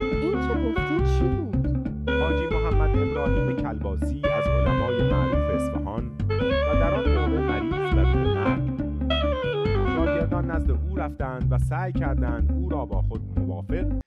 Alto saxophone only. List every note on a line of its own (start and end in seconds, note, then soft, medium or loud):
0.00 0.36 A4 medium
0.34 0.57 F#4 medium
0.56 0.75 E4 medium
0.76 1.00 F#4 medium
0.98 1.42 G4 medium
2.07 2.47 B4 loud
2.51 2.74 A4 medium
2.73 2.96 G4 medium
2.94 3.17 A4 medium
3.15 3.59 B4 medium
4.24 4.64 D5 loud
4.66 4.90 C5 loud
4.89 5.13 B4 medium
5.11 5.34 C5 medium
5.33 5.76 D5 medium
6.30 6.41 A4 medium
6.39 6.52 B4 loud
6.50 6.63 C#5 medium
6.62 6.97 D5 loud
6.95 7.08 B4 medium
7.06 7.18 A4 medium
7.16 7.27 F#4 medium
7.26 7.39 E4 medium
7.37 7.50 G4 loud
7.49 7.62 F#4 medium
7.60 7.73 E4 medium
7.72 7.79 F#4 medium
7.78 7.86 G4 medium
7.85 7.94 F#4 medium
7.93 8.05 E4 medium
8.03 8.15 F#4 medium
8.13 8.26 G4 medium
8.24 8.35 G#4 medium
8.34 8.45 G4 medium
8.45 8.52 C4 medium
9.11 9.23 E5 medium
9.21 9.34 D5 medium
9.32 9.44 C5 medium
9.43 9.55 B4 medium
9.54 9.66 G#4 medium
9.65 9.77 A4 loud
9.75 9.87 G4 medium
9.85 9.99 F#4 medium
9.97 10.06 E4 medium
10.06 10.20 D4 medium